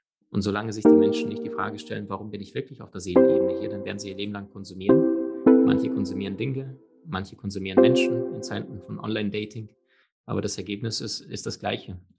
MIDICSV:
0, 0, Header, 1, 2, 480
1, 0, Start_track
1, 0, Tempo, 500000
1, 9624, End_track
2, 0, Start_track
2, 0, Title_t, "Synth pluck"
2, 0, Program_c, 0, 84
2, 814, Note_on_c, 0, 58, 72
2, 817, Note_on_c, 0, 63, 66
2, 820, Note_on_c, 0, 67, 67
2, 823, Note_on_c, 0, 70, 79
2, 2993, Note_off_c, 0, 58, 0
2, 2995, Note_off_c, 0, 63, 0
2, 2996, Note_off_c, 0, 67, 0
2, 2998, Note_off_c, 0, 70, 0
2, 3029, Note_on_c, 0, 60, 71
2, 3032, Note_on_c, 0, 64, 63
2, 3035, Note_on_c, 0, 67, 67
2, 3039, Note_on_c, 0, 72, 78
2, 4660, Note_off_c, 0, 60, 0
2, 4661, Note_off_c, 0, 64, 0
2, 4663, Note_off_c, 0, 67, 0
2, 4665, Note_off_c, 0, 72, 0
2, 4694, Note_on_c, 0, 60, 58
2, 4696, Note_on_c, 0, 64, 54
2, 4697, Note_on_c, 0, 67, 53
2, 4699, Note_on_c, 0, 72, 64
2, 5234, Note_off_c, 0, 60, 0
2, 5237, Note_off_c, 0, 64, 0
2, 5245, Note_on_c, 0, 60, 74
2, 5248, Note_on_c, 0, 64, 63
2, 5250, Note_off_c, 0, 67, 0
2, 5251, Note_off_c, 0, 72, 0
2, 5252, Note_on_c, 0, 69, 66
2, 5255, Note_on_c, 0, 71, 82
2, 7424, Note_off_c, 0, 60, 0
2, 7426, Note_off_c, 0, 64, 0
2, 7427, Note_off_c, 0, 69, 0
2, 7429, Note_off_c, 0, 71, 0
2, 7459, Note_on_c, 0, 60, 72
2, 7463, Note_on_c, 0, 65, 64
2, 7466, Note_on_c, 0, 67, 67
2, 7469, Note_on_c, 0, 72, 80
2, 9624, Note_off_c, 0, 60, 0
2, 9624, Note_off_c, 0, 65, 0
2, 9624, Note_off_c, 0, 67, 0
2, 9624, Note_off_c, 0, 72, 0
2, 9624, End_track
0, 0, End_of_file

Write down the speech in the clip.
Und solange sich die Menschen nicht die Frage stellen, warum bin ich wirklich auf der Seelenebene hier, dann werden sie ihr Leben lang konsumieren. Manche konsumieren Dinge, manche konsumieren Menschen in Zeiten von Online-Dating. Aber das Ergebnis ist, ist das gleiche.